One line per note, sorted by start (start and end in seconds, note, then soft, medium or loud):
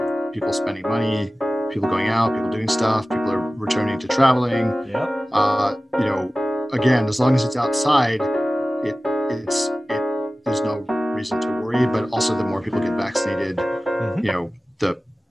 0.00 0.24 C#4 medium
0.00 0.25 D#4 medium
0.00 0.25 F4 medium
0.41 0.67 C#4 medium
0.41 0.67 D#4 medium
0.41 0.67 F4 medium
0.84 1.18 C#4 medium
0.84 1.18 D#4 medium
0.84 1.18 G#4 medium
1.41 1.66 C#4 medium
1.41 1.66 D#4 medium
1.41 1.66 G#4 medium
1.83 2.08 A#3 medium
1.83 2.09 D#4 medium
1.83 2.09 F#4 medium
2.25 2.51 A#3 medium
2.25 2.51 D#4 medium
2.25 2.51 F#4 medium
2.68 2.93 A#3 medium
2.68 2.93 D#4 medium
2.68 2.94 F#4 medium
3.10 3.44 A#3 medium
3.10 3.44 D#4 medium
3.10 3.44 F#4 medium
3.67 3.92 A#3 medium
3.67 3.92 D#4 medium
3.67 3.93 F#4 medium
4.09 4.35 C4 medium
4.09 4.35 C#4 medium
4.09 4.35 A#4 medium
4.52 4.77 C4 medium
4.52 4.77 C#4 medium
4.52 4.77 F4 medium
4.94 5.20 C4 medium
4.94 5.20 C#4 medium
4.94 5.20 A#4 medium
5.37 5.71 C4 medium
5.37 5.71 C#4 medium
5.37 5.71 A#4 medium
5.93 6.19 C4 medium
5.93 6.19 C#4 medium
5.93 6.19 A#4 medium
6.35 6.61 C#4 medium
6.35 6.61 D#4 medium
6.35 6.61 G#4 medium
6.78 7.04 C#4 medium
6.78 7.04 D#4 medium
6.78 7.04 G#4 medium
7.20 7.46 C#4 medium
7.20 7.46 D#4 medium
7.20 7.46 G#4 medium
7.63 7.97 C#4 medium
7.63 7.97 D#4 medium
7.63 7.97 G#4 medium
8.19 8.32 C#4 medium
8.19 8.32 D#4 medium
8.19 8.34 G#4 medium
8.34 8.90 C#4 medium
8.34 8.91 D#4 medium
8.34 8.91 F4 medium
9.05 9.30 C#4 medium
9.05 9.30 D#4 medium
9.05 9.30 G#4 medium
9.47 9.73 C#4 medium
9.47 9.73 D#4 medium
9.47 9.73 F4 loud
9.89 10.23 C#4 medium
9.89 10.24 D#4 medium
9.89 10.24 G#4 medium
10.46 10.72 C#4 medium
10.46 10.72 D#4 medium
10.46 10.72 G#4 medium
10.89 11.14 A#3 medium
10.89 11.14 D#4 medium
10.89 11.14 F#4 medium
11.31 11.57 A#3 medium
11.31 11.57 D#4 medium
11.31 11.57 F#4 medium
11.74 11.99 A#3 medium
11.74 11.99 D#4 medium
11.74 11.99 F#4 medium
12.16 12.50 A#3 medium
12.16 12.50 D#4 medium
12.16 12.50 F#4 medium
12.73 12.98 A#3 medium
12.73 12.98 D#4 medium
12.73 12.98 F4 medium
13.15 13.41 C#4 medium
13.15 13.41 F4 medium
13.15 13.41 A#4 medium
13.15 13.41 C5 loud
13.57 13.75 C#4 medium
13.57 13.75 F4 medium
13.57 13.75 A#4 medium
13.57 13.75 C5 medium
13.86 14.11 C#4 medium
13.86 14.11 F4 medium
13.86 14.11 A#4 medium
13.86 14.12 C5 medium
14.28 14.31 C#4 medium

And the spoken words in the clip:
people spending money, people going out, people doing stuff, people are returning to traveling. Yep. Uh, you know, again, as long as it's outside, it it's it there's no reason to worry. But also, the more people get vaccinated, mm-hmm. you know, the